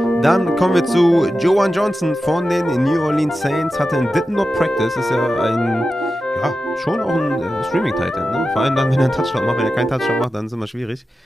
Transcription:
Already playing: french horn A#3
0.03 bassoon A#2, clarinet G4, oboe D5, flute F5
0.24 bassoon A#2, clarinet G4, oboe D5, flute F5
0.45 bassoon A#2, french horn D4, clarinet G4, oboe D5, flute F5
0.66 bassoon A#2, french horn C4, clarinet G4, oboe D5, flute F5
0.88 bassoon A#2, french horn A#3, clarinet G4, oboe D5, flute F5
1.10 bassoon C3, french horn G3, clarinet G4, oboe C5, flute E5
1.34 bassoon C3, clarinet G4, oboe C5, flute E5
1.56 bassoon C3, clarinet G4, oboe C5, flute E5
1.78 bassoon C3, clarinet G4, oboe C5, flute E5
2.00 bassoon C3, clarinet G4, flute C5, oboe C5
2.22 bassoon C3, clarinet G4, oboe C5, flute D5
2.43 bassoon F2, oboe A4
2.65 french horn F4, clarinet A4, oboe A#4, flute A5
2.76 oboe C5
2.86 french horn F4, clarinet A4, oboe D5, flute A5
3.08 bassoon G2, oboe E5
3.29 french horn E4, clarinet G4, oboe F5, flute A#5
3.41 oboe G5
3.50 french horn E4, clarinet G4, oboe E5, flute A#5
3.72 bassoon F2, oboe D5
3.92 french horn F4, clarinet A4, oboe C5, flute A5
4.04 oboe A#4
4.13 french horn F4, oboe A4, clarinet A4, flute A5
4.34 bassoon C2, oboe C5
4.55 french horn F4, clarinet A4, flute A5
4.75 french horn F4, clarinet A4, flute A5
4.97 bassoon A#2, oboe A#4
5.17 french horn D4, clarinet G4, oboe C5, flute A#5
5.28 oboe D5
5.38 french horn D4, clarinet G4, oboe E5, flute A#5
5.57 bassoon B2, oboe F5
5.67 oboe G5
5.74 oboe F5
5.79 french horn D4, clarinet F4, oboe G5, flute G#5
5.91 oboe F5
6.00 french horn D4, clarinet F4, flute G#5
6.21 bassoon C3, oboe C5
6.43 french horn C4, clarinet F4, flute A5
6.64 french horn C4, clarinet F4, flute A5
6.87 bassoon C3, oboe D5
6.98 oboe E5
7.08 french horn C4, clarinet E4, oboe C5, flute G5
7.20 oboe D5
7.29 french horn C4, clarinet E4, oboe C5, flute G5
7.41 oboe A#4
7.50 bassoon F2, oboe A4
7.70 french horn C4, clarinet F4, oboe A#4, flute A5
7.82 oboe C5
7.92 french horn C4, clarinet F4, oboe D5, flute A5
8.13 bassoon G2, oboe E5
8.33 french horn A#3, clarinet E4, oboe F5, flute A#5
8.46 oboe G5
8.54 french horn A#3, clarinet E4, oboe E5, flute A#5
8.76 bassoon F2, oboe D5
8.97 french horn C4, clarinet F4, oboe C5, flute A5
9.08 oboe A#4
9.16 french horn C4, clarinet F4, oboe A4, flute A5
9.37 bassoon C2, oboe C5
9.58 french horn C4, clarinet F4, flute A5
9.79 french horn C4, clarinet F4, flute A5
9.99 bassoon A#2, french horn D4, oboe G4, clarinet G4, flute A#5
10.20 oboe A4

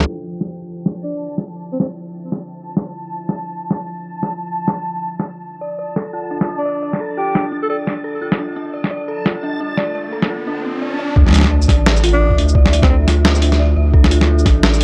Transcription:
0.01 snare
0.06 ambient pad D4 F4 E5, synth texture A5
0.41 snare
0.86 snare
1.03 alto saxophone D4
1.38 snare
1.72 alto saxophone C4
1.80 alto saxophone C4, snare
2.32 snare
2.77 snare
3.29 snare
3.71 snare
4.23 snare
4.68 snare
5.20 snare
5.61 synth bell D5, ambient pad D5
5.79 synth bell D5
5.96 synth bell A4, snare
6.13 synth bell F4
6.31 synth bell D4
6.41 snare
6.48 synth bell D4
6.58 alto saxophone D4
6.65 synth bell D5
6.83 synth bell D5
6.93 snare
7.00 synth bell A4
7.17 synth bell F4, alto saxophone G4
7.35 synth bell D4, snare
7.52 synth bell D4
7.63 alto saxophone A4
7.69 alto saxophone A4, synth bell D5
7.87 synth bell D5, snare
8.04 synth bell A4
8.21 synth bell F4
8.32 snare
8.39 synth bell D4, riser
8.56 synth bell D4
8.74 synth bell D5
8.84 snare
8.91 synth bell D5
9.08 synth bell A4
9.26 synth bell F4, snare
9.43 synth bell D4
9.60 synth bell D4
9.77 synth bell D5, snare
9.95 synth bell D5
10.12 synth bell A4
10.22 snare
10.30 synth bell F4
10.47 synth bell D4
10.64 synth bell D4
10.82 synth bell D5
10.99 synth bell D5
11.16 sub bass D2, synth bell D4, ambient pad D4 F4 E5, kick, sub drop
11.27 snare
11.29 snare
11.31 snare
11.33 synth bell D4, snare, closed hi-hat, shaker
11.36 snare
11.39 snare
11.41 snare
11.44 snare
11.51 synth bell D5
11.62 shaker
11.68 sub bass A1, synth bell D5, kick, snare, closed hi-hat
11.86 synth bell A4, snare
11.96 shaker
12.04 synth bell F4, closed hi-hat
12.09 closed hi-hat
12.13 alto saxophone D4
12.21 synth bell D4
12.30 kick
12.38 sub bass D2, synth bell D4, closed hi-hat
12.48 shaker
12.55 synth bell D5, kick
12.66 snare
12.73 synth bell D5, closed hi-hat, shaker
12.82 alto saxophone C4, kick, snare
12.89 alto saxophone C4, synth bell A4
13.07 sub bass D2, synth bell F4, snare, closed hi-hat
13.25 synth bell D4, snare
13.35 shaker
13.42 synth bell D4, closed hi-hat
13.52 snare, closed hi-hat
13.59 synth bell D5
13.76 sub bass D2, synth bell D5
13.94 sub bass D2, synth bell A4, ambient pad A4, kick
14.04 snare
14.11 synth bell F4, closed hi-hat, shaker
14.21 snare
14.28 synth bell D4
14.39 shaker
14.46 sub bass A1, synth bell D4, kick, snare, closed hi-hat
14.63 synth bell D5, snare
14.73 shaker

